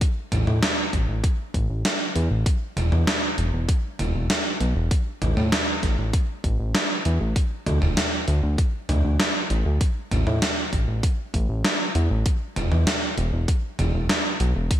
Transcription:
0.01 kick, closed hi-hat
0.32 analog synth bass A1, closed hi-hat, mid tom
0.47 analog synth bass A2, mid tom
0.63 snare, closed hi-hat
0.93 analog synth bass A1, kick, closed hi-hat
1.08 analog synth bass A1
1.24 kick, closed hi-hat
1.54 analog synth bass A1, kick, closed hi-hat
1.70 analog synth bass A1
1.85 snare, closed hi-hat
2.15 analog synth bass E2, closed hi-hat
2.31 analog synth bass A1
2.46 kick, closed hi-hat
2.77 analog synth bass E1, closed hi-hat, mid tom
2.92 analog synth bass E2, mid tom
3.07 snare, closed hi-hat
3.38 analog synth bass E1, closed hi-hat
3.53 analog synth bass E1
3.69 kick, closed hi-hat
3.99 analog synth bass E1, closed hi-hat, mid tom
4.14 analog synth bass E1
4.30 snare, closed hi-hat
4.60 analog synth bass B1, closed hi-hat
4.76 analog synth bass E1
4.91 kick, closed hi-hat
5.22 analog synth bass A1, closed hi-hat, mid tom
5.37 analog synth bass A2, mid tom
5.52 snare, closed hi-hat
5.83 analog synth bass A1, kick, snare, closed hi-hat
5.98 analog synth bass A1
6.13 kick, closed hi-hat
6.44 analog synth bass A1, kick, closed hi-hat
6.60 analog synth bass A1
6.75 snare, closed hi-hat
7.05 analog synth bass E2, closed hi-hat
7.21 analog synth bass A1
7.36 kick, closed hi-hat
7.66 analog synth bass D2, closed hi-hat, mid tom
7.82 analog synth bass D1, mid tom
7.97 snare, closed hi-hat
8.28 analog synth bass D2, closed hi-hat
8.43 analog synth bass D2
8.58 kick, closed hi-hat
8.89 analog synth bass D2, closed hi-hat, mid tom
9.04 analog synth bass D2
9.20 snare, closed hi-hat
9.50 analog synth bass A1, closed hi-hat
9.66 analog synth bass D2
9.81 kick, closed hi-hat
10.11 analog synth bass A1, closed hi-hat, mid tom
10.27 analog synth bass A2, mid tom
10.42 snare, closed hi-hat
10.73 analog synth bass A1, kick, closed hi-hat
10.88 analog synth bass A1
11.03 kick, closed hi-hat
11.34 analog synth bass A1, kick, closed hi-hat
11.49 analog synth bass A1
11.65 snare, closed hi-hat
11.95 analog synth bass E2, closed hi-hat
12.10 analog synth bass A1
12.26 kick, closed hi-hat
12.56 analog synth bass E1, closed hi-hat, mid tom
12.72 analog synth bass E2, mid tom
12.87 snare, closed hi-hat
13.18 analog synth bass E1, closed hi-hat
13.33 analog synth bass E1
13.48 kick, closed hi-hat
13.79 analog synth bass E1, closed hi-hat, mid tom
13.94 analog synth bass E1
14.09 snare, closed hi-hat
14.40 analog synth bass B1, closed hi-hat
14.55 analog synth bass E1
14.71 kick, closed hi-hat

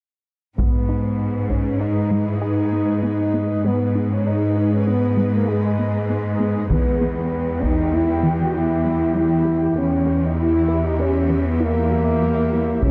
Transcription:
0.58 cello section G#2, synth pluck G#3, ambient pad G#3 D#4 G#4 B4, french horn section B3, taiko
0.89 synth pluck D#4
1.49 french horn section C#4, synth pluck D#4, taiko
1.80 french horn section D#4, synth pluck D#4
2.11 synth pluck G#3
2.26 french horn section E4
2.40 french horn section D#4, synth pluck G#4
2.73 synth pluck B3
3.02 synth pluck B3, french horn section D#4
3.34 synth pluck B3
3.65 cello section G#2, synth pluck G#3, ambient pad G#3 D#4 G#4 B4, french horn section B3
3.95 synth pluck D#4
4.11 french horn section C#4
4.26 french horn section D#4
4.56 synth pluck D#4
4.73 french horn section C#4
4.87 french horn section B3, synth pluck D#4
5.17 synth pluck G#3
5.34 french horn section A#3
5.48 french horn section G#3, synth pluck G#4
5.79 synth pluck B3
6.09 synth pluck B3
6.40 synth pluck B3
6.69 cello section E2, ambient pad E3 B3 G4 G5, synth pluck E3, french horn section B3, taiko
7.01 synth pluck B3
7.61 synth pluck B3, french horn section D#4, taiko
7.93 synth pluck B3, french horn section E4
8.23 synth pluck E3
8.42 french horn section F#4
8.54 synth pluck E4, french horn section E4
8.84 synth pluck G3
9.15 synth pluck G3, french horn section E4
9.45 synth pluck G3
9.76 cello section E2, ambient pad E3 E4 G4 E5, synth pluck E3, french horn section C#4
10.06 synth pluck B3
10.26 french horn section D#4
10.39 french horn section E4
10.68 synth pluck B3
10.85 french horn section D#4
11.00 synth pluck B3, french horn section C#4
11.30 synth pluck E3
11.48 french horn section B3
11.60 french horn section A#3, synth pluck E4
11.92 synth pluck G3
12.22 synth pluck G3
12.53 synth pluck G3
12.82 cello section C#2, synth pluck C#3, ambient pad E3 C#4 G#4 C#5, french horn section C#4, taiko

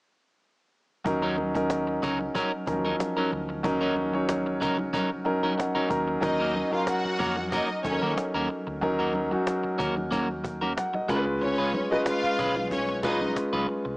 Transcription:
1.04 fingered electric bass D#2, grand piano F#3 C#4 D#4 A#4, muted clean electric guitar stroke, cajon bass, low conga
1.22 clean electric guitar F#3 C#4 D#4 A#4
1.37 muted clean electric guitar stroke, cajon slap, muted conga, high conga
1.54 grand piano F#3 C#4 D#4 A#4, muted clean electric guitar stroke, cajon bass, cajon slap
1.70 cajon slap, muted conga
1.87 muted clean electric guitar stroke, cajon slap
2.02 fingered electric bass C#2, clean electric guitar F#3 C#4 D#4 A#4, cajon bass, low conga
2.20 muted clean electric guitar stroke, high conga
2.35 clean electric guitar F#3 C#4 D#4 A#4, cajon bass, high conga
2.66 fingered electric bass D#2, grand piano F3 C#4 D#4 A#4, muted clean electric guitar stroke, cajon bass, muted conga
2.73 grand piano F#3
2.85 clean electric guitar F#3 C#4 D#4 A#4, high conga
3.00 muted clean electric guitar stroke, cajon slap
3.17 clean electric guitar F#3 C#4 D#4 A#4, high conga
3.32 fingered electric bass D2, muted clean electric guitar stroke, cajon slap, muted conga
3.49 muted clean electric guitar stroke
3.63 fingered electric bass D#2, grand piano F#3 C#4 D#4 A#4, muted clean electric guitar stroke, cajon bass, muted conga, low conga
3.81 clean electric guitar F#3 C#4 D#4 A#4
3.96 muted clean electric guitar stroke, cajon slap, muted conga, high conga
4.13 grand piano F#3 C#4 D#4 C#5, muted clean electric guitar stroke, cajon slap
4.29 cajon slap, muted conga
4.46 muted clean electric guitar stroke, cajon slap
4.61 fingered electric bass C#2, clean electric guitar F#3 C#4 D#4 A#4, cajon bass, muted conga, low conga
4.78 muted clean electric guitar stroke, high conga
4.93 clean electric guitar F#3 C#4 D#4 A#4, cajon bass, muted conga, high conga
5.24 grand piano F#3 C#4 D#4 A#4 D#5, muted clean electric guitar stroke, cajon slap, muted conga
5.43 clean electric guitar F#3 C#4 D#4 A#4, cajon slap, high conga
5.58 grand piano F#5, muted clean electric guitar stroke, cajon slap
5.75 clean electric guitar F#3 C#4 D#4 A#4, muted fingered electric bass stroke, high conga
5.89 fingered electric bass D#2, grand piano F#3 C#4 D#4 A#4 A#5, muted clean electric guitar stroke, cajon bass, muted conga
6.08 muted clean electric guitar stroke
6.21 fingered electric bass D#2, grand piano F#3 C#4 D#4 A#4, string section D#4 D#5, muted clean electric guitar stroke, cajon bass, muted conga, low conga
6.40 clean electric guitar A#3 C#4 F#4 A#4
6.55 muted clean electric guitar stroke, cajon slap, muted conga, high conga
6.71 grand piano F#3 C#4 D#4 A#4, string section F4 F5, muted clean electric guitar stroke, muted fingered electric bass stroke, cajon slap
6.87 string section F#4 F#5, cajon slap, muted conga
7.05 muted clean electric guitar stroke, muted fingered electric bass stroke
7.19 fingered electric bass F2, clean electric guitar A#3 C#4 F#4 A#4, cajon bass, muted conga, low conga
7.37 muted clean electric guitar stroke, high conga
7.52 clean electric guitar A#3 C#4 F#4 A#4, string section D#4 D#5, cajon bass, muted conga, high conga
7.84 fingered electric bass D#2, grand piano F#3 C#4 D#4 A4, string section C#4 C#5, muted clean electric guitar stroke, cajon bass
7.92 grand piano A#4
8.02 fingered electric bass D#3, clean electric guitar A#3 C#4 F#4 A#4, cajon slap, high conga
8.17 muted clean electric guitar stroke, muted fingered electric bass stroke, cajon slap, muted conga
8.34 fingered electric bass D#2, clean electric guitar A#3 C#4 F#4 A#4, high conga
8.50 muted clean electric guitar stroke, cajon slap
8.67 fingered electric bass D2, muted clean electric guitar stroke
8.81 fingered electric bass D#2, grand piano F#3 C#4 D#4 A#4, muted clean electric guitar stroke, cajon slap, low conga
8.99 clean electric guitar A#3 C#4 F#4 A#4
9.14 muted clean electric guitar stroke, cajon slap, high conga
9.31 grand piano F#3 C#4 D#4 F#4, muted clean electric guitar stroke, cajon slap
9.46 cajon slap, muted conga
9.64 muted clean electric guitar stroke, muted fingered electric bass stroke
9.78 fingered electric bass D#2, clean electric guitar A#3 C#4 F#4 A#4, cajon bass, muted conga, low conga
9.96 muted clean electric guitar stroke, high conga
10.11 clean electric guitar A#3 C#4 F#4 A#4, cajon bass, muted conga, high conga
10.44 muted clean electric guitar stroke, cajon bass
10.61 clean electric guitar A#3 C#4 F#4 A#4, cajon slap, high conga
10.77 grand piano F#5, cajon slap
10.94 grand piano D#5, muted clean electric guitar stroke, high conga
11.08 fingered electric bass C#2, grand piano G#3 C#4 F4 A#4, clean electric guitar G#3 C#4 F4 B4, cajon bass
11.16 grand piano B4
11.26 muted clean electric guitar stroke
11.42 string section C#4 C#5, muted clean electric guitar stroke, cajon slap, muted conga, low conga
11.58 clean electric guitar G#3 C#4 F4 B4
11.74 muted conga, high conga
11.91 grand piano G#3 C#4 F4 B4, string section D#4 D#5, muted fingered electric bass stroke, muted clean electric guitar stroke, cajon slap
12.06 string section F4 F5, cajon slap, muted conga
12.24 muted fingered electric bass stroke, muted clean electric guitar stroke
12.39 fingered electric bass B1, clean electric guitar G#3 C#4 F4 B4, cajon bass, muted conga, low conga
12.56 muted clean electric guitar stroke, high conga
12.71 string section C#4 C#5, cajon bass, high conga
12.89 muted clean electric guitar stroke
13.03 grand piano G#3 C#4 F4 B4, clean electric guitar G#3 C#4 F4 B4, string section D#4 D#5, cajon bass, muted conga
13.21 muted clean electric guitar stroke, high conga
13.36 muted fingered electric bass stroke, muted clean electric guitar stroke, cajon slap, muted conga
13.53 fingered electric bass C#2, clean electric guitar G#3 C#4 F4 B4, high conga
13.68 muted clean electric guitar stroke, cajon slap
13.85 fingered electric bass C2, muted clean electric guitar stroke

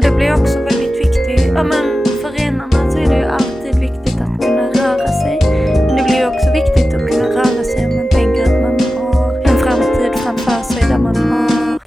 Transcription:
0.01 fretless electric bass A#1, upright piano A#3 C#4 F4 G#4 C5, kick, closed hi-hat
0.34 upright piano A#3 C#4 F4 G#4 C5, kick, shaker
0.45 upright piano C#5
0.70 vibraphone A#4, snare, closed hi-hat
1.03 kick, shaker
1.15 vibraphone C5
1.37 fretless electric bass F2, vibraphone A#4, kick, closed hi-hat
1.69 upright piano A#3 C#4 F4 G#4 C5, closed hi-hat, shaker
1.83 vibraphone G#4
2.05 snare, closed hi-hat
2.38 fretless electric bass A#1, closed hi-hat, shaker
2.71 fretless electric bass D#2, upright piano A#3 C#4 F4 G4 C5, kick, closed hi-hat
3.04 upright piano A#3 C#4 F4 G4 D#5, kick, shaker
3.39 snare, closed hi-hat
3.73 kick, shaker
4.07 fretless electric bass A#1, closed hi-hat
4.39 upright piano A#3 C#4 F4 G4 C5, vibraphone D#5, shaker
4.74 vibraphone C#5, snare, closed hi-hat
4.99 vibraphone F5
5.07 fretless electric bass G1, shaker
5.20 vibraphone D#5
5.40 fretless electric bass G#1, upright piano A#3 D#4 G4 G#4 C5, kick, closed hi-hat
5.44 vibraphone C5
5.67 vibraphone D#5
5.73 upright piano A#3 D#4 G4 G#4 D#5, kick, shaker
5.89 vibraphone G5
5.97 snare
6.08 vibraphone F5, snare, closed hi-hat
6.33 vibraphone D#5
6.42 kick, shaker
6.55 vibraphone C#5
6.76 fretless electric bass D#2, vibraphone C5, kick, closed hi-hat
6.99 vibraphone A#4
7.08 upright piano A#3 D#4 G4 G#4 D#5, closed hi-hat, shaker
7.24 vibraphone G#4
7.44 vibraphone A#4, snare, closed hi-hat
7.68 vibraphone C5
7.77 fretless electric bass G#1, shaker
7.91 vibraphone C5
8.11 upright piano C4 D#4 F#4 A#4 C5, kick, closed hi-hat
8.15 vibraphone A#4
8.36 vibraphone C5
8.44 upright piano C4 D#4 F#4 A#4 D#5, kick, shaker
8.79 snare, closed hi-hat
9.13 upright piano D#5, kick, shaker
9.45 upright piano C#4 D#4 F4 A4 C5 C#5, kick, closed hi-hat
9.68 upright piano D#5, snare
9.78 upright piano C#4 D#4 F4 G#4 C5 F5
9.82 shaker
9.86 upright piano A4
10.02 upright piano F5
10.13 upright piano A5, snare
10.37 snare
10.47 upright piano G5, snare
10.70 snare
10.80 fretless electric bass A#1, upright piano C#3 G#3 A#3 F4 C5, tenor saxophone A#3, vibraphone C#4, kick, closed hi-hat
11.14 tenor saxophone A#3, vibraphone D#4, shaker
11.48 snare, closed hi-hat

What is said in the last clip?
det blir också väldigt viktigt. Ja men för renarna så är det ju alltid viktigt att kunna röra sig. Men det blir ju också viktigt att kunna röra sig om man tänker att man har en framtid framför sig där man har